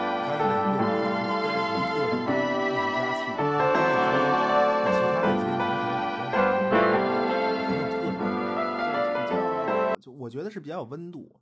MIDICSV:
0, 0, Header, 1, 6, 480
1, 0, Start_track
1, 0, Tempo, 740741
1, 1472, Time_signature, 4, 2, 24, 8
1, 6446, End_track
2, 0, Start_track
2, 0, Title_t, "Violin section"
2, 0, Program_c, 0, 48
2, 0, Note_on_c, 0, 62, 78
2, 0, Note_on_c, 0, 71, 77
2, 0, Note_on_c, 0, 79, 90
2, 499, Note_off_c, 0, 79, 0
2, 501, Note_off_c, 0, 62, 0
2, 501, Note_off_c, 0, 71, 0
2, 518, Note_on_c, 0, 69, 80
2, 520, Note_on_c, 0, 84, 94
2, 521, Note_on_c, 0, 77, 85
2, 1455, Note_off_c, 0, 69, 0
2, 1457, Note_off_c, 0, 77, 0
2, 1457, Note_off_c, 0, 84, 0
2, 1478, Note_on_c, 0, 83, 90
2, 1480, Note_on_c, 0, 67, 81
2, 1481, Note_on_c, 0, 76, 77
2, 2180, Note_off_c, 0, 83, 0
2, 2181, Note_off_c, 0, 67, 0
2, 2182, Note_off_c, 0, 76, 0
2, 2187, Note_on_c, 0, 66, 87
2, 2187, Note_on_c, 0, 74, 87
2, 2191, Note_on_c, 0, 81, 88
2, 3365, Note_off_c, 0, 66, 0
2, 3365, Note_off_c, 0, 74, 0
2, 3367, Note_off_c, 0, 81, 0
2, 3390, Note_on_c, 0, 62, 79
2, 3392, Note_on_c, 0, 71, 79
2, 3392, Note_on_c, 0, 79, 91
2, 4332, Note_off_c, 0, 62, 0
2, 4333, Note_off_c, 0, 71, 0
2, 4333, Note_off_c, 0, 79, 0
2, 4353, Note_on_c, 0, 77, 90
2, 4355, Note_on_c, 0, 57, 83
2, 4356, Note_on_c, 0, 69, 80
2, 5295, Note_off_c, 0, 77, 0
2, 5296, Note_off_c, 0, 57, 0
2, 5296, Note_off_c, 0, 69, 0
2, 5307, Note_on_c, 0, 62, 68
2, 5308, Note_on_c, 0, 77, 77
2, 5312, Note_on_c, 0, 71, 66
2, 6017, Note_off_c, 0, 62, 0
2, 6018, Note_off_c, 0, 77, 0
2, 6020, Note_off_c, 0, 71, 0
2, 6036, Note_on_c, 0, 60, 75
2, 6036, Note_on_c, 0, 76, 82
2, 6039, Note_on_c, 0, 69, 76
2, 6446, Note_off_c, 0, 60, 0
2, 6446, Note_off_c, 0, 69, 0
2, 6446, Note_off_c, 0, 76, 0
2, 6446, End_track
3, 0, Start_track
3, 0, Title_t, "Grand piano"
3, 0, Program_c, 1, 0
3, 0, Control_c, 1, 64, 127
3, 0, Note_on_c, 1, 57, 57
3, 0, Note_on_c, 1, 59, 53
3, 0, Note_on_c, 1, 65, 66
3, 0, Note_on_c, 1, 71, 98
3, 0, Note_on_c, 1, 74, 104
3, 245, Note_off_c, 1, 57, 0
3, 247, Note_off_c, 1, 59, 0
3, 248, Note_off_c, 1, 65, 0
3, 255, Note_on_c, 1, 69, 84
3, 281, Note_off_c, 1, 71, 0
3, 507, Note_on_c, 1, 55, 60
3, 511, Note_on_c, 1, 57, 57
3, 516, Note_on_c, 1, 52, 70
3, 521, Control_c, 1, 64, 0
3, 524, Note_off_c, 1, 74, 0
3, 645, Control_c, 1, 64, 127
3, 843, Note_off_c, 1, 55, 0
3, 846, Note_off_c, 1, 57, 0
3, 848, Note_off_c, 1, 52, 0
3, 1197, Note_off_c, 1, 69, 0
3, 1466, Note_on_c, 1, 52, 55
3, 1470, Note_on_c, 1, 59, 49
3, 1473, Note_on_c, 1, 62, 64
3, 1480, Control_c, 1, 64, 0
3, 1609, Control_c, 1, 64, 127
3, 2163, Note_off_c, 1, 52, 0
3, 2165, Note_off_c, 1, 59, 0
3, 2166, Note_off_c, 1, 62, 0
3, 2192, Note_on_c, 1, 69, 88
3, 2201, Control_c, 1, 64, 0
3, 2312, Control_c, 1, 64, 127
3, 2331, Note_on_c, 1, 72, 97
3, 2335, Note_off_c, 1, 69, 0
3, 2418, Note_off_c, 1, 72, 0
3, 2426, Note_on_c, 1, 54, 61
3, 2428, Note_on_c, 1, 72, 112
3, 2430, Note_on_c, 1, 60, 56
3, 2433, Note_on_c, 1, 64, 69
3, 2909, Note_on_c, 1, 74, 99
3, 2924, Note_off_c, 1, 72, 0
3, 2963, Note_off_c, 1, 74, 0
3, 3150, Note_on_c, 1, 72, 97
3, 3363, Note_off_c, 1, 54, 0
3, 3365, Note_off_c, 1, 60, 0
3, 3366, Note_off_c, 1, 64, 0
3, 3389, Note_on_c, 1, 71, 97
3, 3391, Note_on_c, 1, 57, 56
3, 3394, Note_on_c, 1, 47, 54
3, 3397, Note_on_c, 1, 65, 61
3, 3398, Note_off_c, 1, 72, 0
3, 3398, Control_c, 1, 64, 0
3, 3443, Note_off_c, 1, 71, 0
3, 3516, Control_c, 1, 64, 127
3, 3627, Note_on_c, 1, 71, 95
3, 4083, Note_off_c, 1, 71, 0
3, 4102, Note_on_c, 1, 72, 98
3, 4325, Note_off_c, 1, 57, 0
3, 4327, Note_off_c, 1, 47, 0
3, 4329, Note_off_c, 1, 65, 0
3, 4349, Note_on_c, 1, 55, 60
3, 4351, Note_on_c, 1, 57, 58
3, 4355, Note_on_c, 1, 52, 63
3, 4362, Control_c, 1, 64, 0
3, 4479, Control_c, 1, 64, 127
3, 4684, Note_off_c, 1, 55, 0
3, 4686, Note_off_c, 1, 57, 0
3, 4688, Note_off_c, 1, 52, 0
3, 5042, Note_off_c, 1, 72, 0
3, 5307, Note_on_c, 1, 53, 51
3, 5312, Note_on_c, 1, 57, 47
3, 5314, Note_on_c, 1, 59, 55
3, 5322, Control_c, 1, 64, 0
3, 5441, Control_c, 1, 64, 127
3, 5551, Note_on_c, 1, 76, 90
3, 5695, Note_on_c, 1, 77, 91
3, 5696, Note_off_c, 1, 76, 0
3, 5788, Note_off_c, 1, 77, 0
3, 5793, Note_on_c, 1, 74, 91
3, 5826, Note_off_c, 1, 74, 0
3, 5930, Note_on_c, 1, 71, 86
3, 5962, Note_off_c, 1, 71, 0
3, 6006, Note_off_c, 1, 53, 0
3, 6009, Note_off_c, 1, 57, 0
3, 6010, Note_off_c, 1, 59, 0
3, 6030, Note_on_c, 1, 69, 83
3, 6042, Control_c, 1, 64, 0
3, 6160, Control_c, 1, 64, 127
3, 6269, Note_on_c, 1, 64, 55
3, 6270, Note_on_c, 1, 55, 52
3, 6270, Note_on_c, 1, 72, 93
3, 6276, Note_on_c, 1, 57, 60
3, 6281, Note_off_c, 1, 69, 0
3, 6446, Note_off_c, 1, 55, 0
3, 6446, Note_off_c, 1, 57, 0
3, 6446, Note_off_c, 1, 64, 0
3, 6446, Note_off_c, 1, 72, 0
3, 6446, End_track
4, 0, Start_track
4, 0, Title_t, "Clean electric guitar"
4, 0, Program_c, 2, 27
4, 2572, Note_on_c, 2, 57, 64
4, 2575, Note_on_c, 2, 66, 63
4, 2667, Note_off_c, 2, 66, 0
4, 2668, Note_off_c, 2, 57, 0
4, 2674, Note_on_c, 2, 69, 80
4, 2677, Note_on_c, 2, 60, 70
4, 2805, Note_off_c, 2, 69, 0
4, 2807, Note_off_c, 2, 60, 0
4, 2810, Note_on_c, 2, 66, 71
4, 2815, Note_on_c, 2, 57, 60
4, 3365, Note_off_c, 2, 66, 0
4, 3368, Note_off_c, 2, 57, 0
4, 4356, Note_on_c, 2, 65, 66
4, 4360, Note_on_c, 2, 57, 56
4, 4487, Note_off_c, 2, 65, 0
4, 4489, Note_off_c, 2, 57, 0
4, 4491, Note_on_c, 2, 59, 60
4, 4493, Note_on_c, 2, 67, 74
4, 4719, Note_off_c, 2, 67, 0
4, 4720, Note_off_c, 2, 59, 0
4, 4727, Note_on_c, 2, 69, 68
4, 4731, Note_on_c, 2, 60, 58
4, 5285, Note_off_c, 2, 69, 0
4, 5287, Note_off_c, 2, 60, 0
4, 6446, End_track
5, 0, Start_track
5, 0, Title_t, "Horn section"
5, 0, Program_c, 3, 61
5, 4109, Note_on_c, 3, 65, 83
5, 4110, Note_on_c, 3, 62, 75
5, 4111, Note_on_c, 3, 59, 73
5, 4213, Note_off_c, 3, 62, 0
5, 4213, Note_off_c, 3, 65, 0
5, 4215, Note_off_c, 3, 59, 0
5, 4350, Note_on_c, 3, 57, 86
5, 4351, Note_on_c, 3, 52, 96
5, 4351, Note_on_c, 3, 60, 83
5, 4504, Note_off_c, 3, 57, 0
5, 4504, Note_off_c, 3, 60, 0
5, 4505, Note_off_c, 3, 52, 0
5, 5310, Note_on_c, 3, 59, 64
5, 5311, Note_on_c, 3, 55, 67
5, 5311, Note_on_c, 3, 62, 68
5, 5783, Note_off_c, 3, 59, 0
5, 5784, Note_off_c, 3, 55, 0
5, 5784, Note_off_c, 3, 62, 0
5, 6028, Note_on_c, 3, 57, 70
5, 6030, Note_on_c, 3, 60, 68
5, 6030, Note_on_c, 3, 64, 83
5, 6446, Note_off_c, 3, 57, 0
5, 6446, Note_off_c, 3, 60, 0
5, 6446, Note_off_c, 3, 64, 0
5, 6446, End_track
6, 0, Start_track
6, 0, Title_t, "Cello"
6, 0, Program_c, 4, 42
6, 0, Note_on_c, 4, 43, 114
6, 148, Note_off_c, 4, 43, 0
6, 277, Note_on_c, 4, 43, 84
6, 400, Note_off_c, 4, 43, 0
6, 414, Note_on_c, 4, 55, 93
6, 503, Note_off_c, 4, 55, 0
6, 515, Note_on_c, 4, 45, 107
6, 649, Note_off_c, 4, 45, 0
6, 653, Note_on_c, 4, 36, 86
6, 867, Note_off_c, 4, 36, 0
6, 995, Note_on_c, 4, 41, 52
6, 1098, Note_off_c, 4, 41, 0
6, 1136, Note_on_c, 4, 41, 96
6, 1224, Note_off_c, 4, 41, 0
6, 1372, Note_on_c, 4, 47, 98
6, 1462, Note_off_c, 4, 47, 0
6, 1478, Note_on_c, 4, 48, 109
6, 2169, Note_off_c, 4, 48, 0
6, 2197, Note_on_c, 4, 50, 96
6, 2409, Note_off_c, 4, 50, 0
6, 2580, Note_on_c, 4, 50, 50
6, 2651, Note_off_c, 4, 50, 0
6, 2678, Note_on_c, 4, 50, 82
6, 2889, Note_off_c, 4, 50, 0
6, 3154, Note_on_c, 4, 42, 98
6, 3367, Note_off_c, 4, 42, 0
6, 3397, Note_on_c, 4, 43, 106
6, 3988, Note_off_c, 4, 43, 0
6, 4116, Note_on_c, 4, 43, 90
6, 4238, Note_off_c, 4, 43, 0
6, 4256, Note_on_c, 4, 55, 93
6, 4344, Note_off_c, 4, 55, 0
6, 4359, Note_on_c, 4, 45, 99
6, 4493, Note_off_c, 4, 45, 0
6, 4497, Note_on_c, 4, 36, 87
6, 4709, Note_off_c, 4, 36, 0
6, 4839, Note_on_c, 4, 41, 48
6, 4939, Note_off_c, 4, 41, 0
6, 4977, Note_on_c, 4, 41, 96
6, 5065, Note_off_c, 4, 41, 0
6, 5215, Note_on_c, 4, 42, 91
6, 5304, Note_off_c, 4, 42, 0
6, 5317, Note_on_c, 4, 43, 99
6, 6011, Note_off_c, 4, 43, 0
6, 6035, Note_on_c, 4, 41, 94
6, 6250, Note_off_c, 4, 41, 0
6, 6416, Note_on_c, 4, 41, 42
6, 6446, Note_off_c, 4, 41, 0
6, 6446, End_track
0, 0, End_of_file